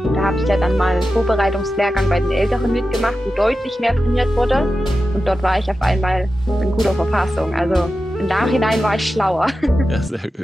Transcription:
0.00 0.14 F#4 medium
0.04 1.61 B1 medium
0.04 3.90 D#3 medium
0.04 3.90 A3 soft
0.04 2.58 B3 soft
0.04 2.60 D4 soft
0.04 3.90 G4 medium
0.04 brush sweep soft
0.13 0.46 A4 medium
0.44 0.80 B4 medium
0.78 1.12 A4 medium
1.01 brush sweep soft
1.01 snare soft
1.01 hi-hat pedal soft
1.10 2.66 G4 medium
1.65 muted upright bass stroke soft
1.95 3.53 G1 medium
1.95 brush sweep soft
1.95 snare soft
2.60 3.89 B3 soft
2.60 3.90 D4 soft
2.60 3.91 A4 soft
2.69 3.02 G4 medium
2.93 brush sweep soft
2.93 snare soft
2.93 hi-hat pedal medium
3.00 3.36 B4 medium
3.35 3.67 C5 medium
3.59 muted upright bass stroke soft
3.65 3.98 B4 medium
3.89 4.82 E1 medium
3.89 brush sweep soft
3.97 5.54 G#4 medium
4.53 7.74 E3 soft
4.53 6.46 G#3 soft
4.53 7.75 C#4 soft
4.53 7.76 F#4 soft
4.57 7.76 B4 medium
4.86 5.78 B1 medium
4.86 brush sweep soft
4.86 snare soft
4.86 hi-hat pedal soft
5.81 6.74 B1 medium
5.81 brush sweep soft
5.81 snare soft
6.47 7.75 G#3 soft
6.47 7.75 B3 soft
6.47 7.76 G#4 soft
6.47 7.76 D#5 soft
6.79 7.71 D2 medium
6.79 brush sweep soft
6.79 snare soft
6.79 hi-hat pedal medium
6.85 7.53 G#4 medium
7.51 7.85 E4 medium
7.74 9.63 D#2 medium
7.74 brush sweep soft
7.74 snare soft
7.83 8.17 F#4 medium
8.15 9.07 A4 medium
8.38 9.67 D#3 soft
8.38 9.68 A3 soft
8.38 9.68 C#4 soft
8.43 9.69 F#4 soft
8.43 9.70 B4 medium
8.71 brush sweep soft
8.71 snare soft
8.71 hi-hat pedal medium
9.67 10.08 D2 medium
9.67 10.08 F#3 soft
9.67 10.08 B3 soft
9.67 10.08 E4 soft
9.67 10.08 A4 soft
9.67 10.08 D5 soft
9.67 brush sweep soft

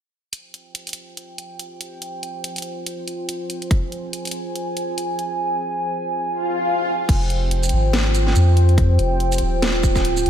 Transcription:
0.33 7.05 F4 medium
0.33 7.05 C5 medium
0.33 3.68 G5 medium
0.33 closed hi-hat medium
0.54 closed hi-hat soft
0.75 closed hi-hat medium
0.87 closed hi-hat soft
0.89 closed hi-hat medium
0.93 closed hi-hat medium
1.17 closed hi-hat medium
1.38 closed hi-hat medium
1.59 closed hi-hat medium
1.81 closed hi-hat medium
2.02 closed hi-hat medium
2.23 closed hi-hat soft
2.44 closed hi-hat medium
2.56 closed hi-hat soft
2.58 closed hi-hat medium
2.62 closed hi-hat medium
2.86 closed hi-hat medium
3.08 closed hi-hat medium
3.29 closed hi-hat medium
3.50 closed hi-hat soft
3.62 closed hi-hat soft
3.71 7.06 G#5 medium
3.71 kick loud
3.71 closed hi-hat medium
3.92 closed hi-hat soft
4.13 closed hi-hat medium
4.25 closed hi-hat soft
4.27 closed hi-hat medium
4.31 closed hi-hat medium
4.56 closed hi-hat medium
4.77 closed hi-hat soft
4.98 closed hi-hat medium
5.19 closed hi-hat soft
6.24 swell medium
7.09 7.71 F1 medium
7.09 10.29 F4 medium
7.09 10.29 C5 medium
7.09 10.29 G5 medium
7.09 kick loud
7.09 closed hi-hat medium
7.09 crash medium
7.30 closed hi-hat medium
7.51 closed hi-hat medium
7.63 closed hi-hat medium
7.63 shaker medium
7.65 closed hi-hat medium
7.69 8.34 G#1 loud
7.69 closed hi-hat medium
7.93 snare loud
7.93 closed hi-hat medium
8.15 closed hi-hat medium
8.15 shaker medium
8.27 snare soft
8.36 8.97 F2 medium
8.36 closed hi-hat medium
8.36 shaker medium
8.57 closed hi-hat medium
8.69 closed hi-hat soft
8.78 kick loud
8.78 closed hi-hat medium
8.99 9.40 F1 loud
8.99 closed hi-hat medium
9.20 closed hi-hat medium
9.32 closed hi-hat medium
9.32 shaker medium
9.34 closed hi-hat medium
9.38 10.00 D#1 medium
9.38 closed hi-hat medium
9.62 snare loud
9.62 closed hi-hat medium
9.83 kick loud
9.83 closed hi-hat medium
9.83 shaker medium
9.96 kick medium
9.96 snare soft
9.96 shaker soft
10.00 10.24 D1 medium
10.05 closed hi-hat medium
10.17 shaker medium
10.26 10.29 F1 loud
10.26 closed hi-hat soft

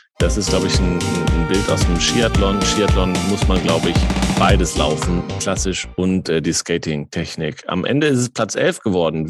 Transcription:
0.20 0.30 C2 loud
0.20 0.34 D#3 medium
0.20 0.34 A#3 medium
0.20 4.45 A#3 medium
0.20 0.34 C4 medium
0.20 0.34 G4 medium
0.20 0.33 C5 loud
0.20 1.26 D#5 medium
0.20 2.32 G5 medium
0.20 1.26 C6 medium
0.20 kick loud
0.20 snare soft
0.20 closed hi-hat medium
0.46 0.56 C2 medium
0.46 1.25 D#3 medium
0.46 1.26 A#3 medium
0.46 1.26 C4 medium
0.46 1.26 G4 loud
0.46 0.97 A#4 loud
0.46 open hi-hat loud
0.62 0.72 C3 soft
0.62 closed hi-hat medium
0.74 0.92 C3 medium
0.74 kick loud
0.74 snare soft
0.74 closed hi-hat medium
1.01 1.10 G2 medium
1.01 1.82 A#4 loud
1.01 open hi-hat loud
1.15 closed hi-hat medium
1.27 1.37 D#1 medium
1.27 4.46 D6 medium
1.27 kick loud
1.27 snare medium
1.27 closed hi-hat medium
1.54 1.63 A#1 medium
1.54 open hi-hat loud
1.68 1.85 G2 loud
1.68 2.05 D#3 medium
1.68 2.05 A#3 medium
1.68 2.05 D4 medium
1.68 2.05 G4 medium
1.68 closed hi-hat medium
1.81 2.36 G4 medium
1.81 kick loud
1.81 snare medium
1.81 closed hi-hat medium
1.96 2.03 D#1 medium
1.96 closed hi-hat soft
2.07 2.20 A#1 soft
2.07 2.21 D#3 medium
2.07 2.21 A#3 medium
2.07 2.22 D4 medium
2.07 2.22 G4 medium
2.07 open hi-hat loud
2.22 2.54 A#1 medium
2.22 closed hi-hat medium
2.34 2.48 F3 medium
2.34 2.48 A#3 medium
2.34 2.48 D4 medium
2.34 2.48 A4 loud
2.34 3.42 A4 loud
2.34 4.47 F5 medium
2.34 3.41 A5 medium
2.34 kick loud
2.34 snare medium
2.34 closed hi-hat medium
2.61 2.71 A#1 medium
2.61 2.75 F3 medium
2.61 2.75 A#3 medium
2.61 2.75 D4 medium
2.61 2.75 A#4 medium
2.61 snare medium
2.61 open hi-hat loud
2.76 2.86 A#2 soft
2.76 closed hi-hat medium
2.88 3.06 A#2 medium
2.88 kick loud
2.88 snare medium
2.88 closed hi-hat medium
3.15 3.24 F2 medium
3.15 snare medium
3.15 open hi-hat loud
3.29 closed hi-hat medium
3.41 3.51 A#1 medium
3.41 3.62 F3 medium
3.41 3.62 A#3 medium
3.41 3.62 D4 medium
3.41 3.63 G4 loud
3.41 4.48 G5 medium
3.41 kick loud
3.41 snare medium
3.41 closed hi-hat medium
3.56 snare medium
3.69 3.78 A#2 loud
3.69 snare medium
3.69 open hi-hat loud
3.83 3.93 A#1 soft
3.83 snare medium
3.83 closed hi-hat medium
3.95 4.28 A#1 loud
3.95 kick loud
3.95 snare loud
3.95 closed hi-hat medium
4.03 snare medium
4.10 snare medium
4.10 closed hi-hat soft
4.16 snare medium
4.22 snare loud
4.22 open hi-hat loud
4.30 snare medium
4.37 4.45 A#1 loud
4.37 snare loud
4.37 closed hi-hat medium
4.43 snare loud
4.48 4.58 C2 loud
4.48 4.62 D#3 medium
4.48 4.62 A#3 medium
4.48 4.63 C4 medium
4.48 4.63 G4 loud
4.48 6.61 A#4 medium
4.48 5.55 D#5 medium
4.48 5.55 G5 medium
4.48 5.55 C6 medium
4.48 kick loud
4.48 closed hi-hat medium
4.75 4.85 C2 medium
4.75 5.54 D#3 loud
4.75 5.54 A#3 medium
4.75 5.55 C4 medium
4.75 5.55 G4 loud
4.75 open hi-hat loud
4.90 5.00 C3 soft
4.90 closed hi-hat medium
5.03 5.20 C3 medium
5.03 kick loud
5.03 clap loud
5.03 closed hi-hat medium
5.30 5.39 G2 medium
5.30 open hi-hat loud
5.44 closed hi-hat medium
5.56 5.65 D#1 medium
5.56 6.62 G5 medium
5.56 6.62 D6 medium
5.56 kick loud
5.56 closed hi-hat medium
5.83 5.92 A#1 medium
5.83 open hi-hat loud
5.97 6.14 G2 medium
5.97 6.33 D#3 medium
5.97 6.34 A#3 medium
5.97 6.34 D4 medium
5.97 6.34 G4 medium
5.97 closed hi-hat soft
6.10 kick loud
6.10 clap loud
6.10 closed hi-hat medium
6.24 6.32 D#1 medium
6.24 clap soft
6.24 closed hi-hat soft
6.36 6.48 A#1 soft
6.36 6.50 D#3 medium
6.36 6.50 A#3 medium
6.36 6.50 D4 medium
6.36 6.50 G4 medium
6.36 open hi-hat loud
6.51 6.59 A#1 medium

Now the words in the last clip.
Das ist, glaube ich, ein, ein, Bild aus dem Skiathlon. Skiathlon muss man, glaube ich, beides laufen, klassisch und äh, die Skating-Technik. Am Ende ist es Platz 11 geworden.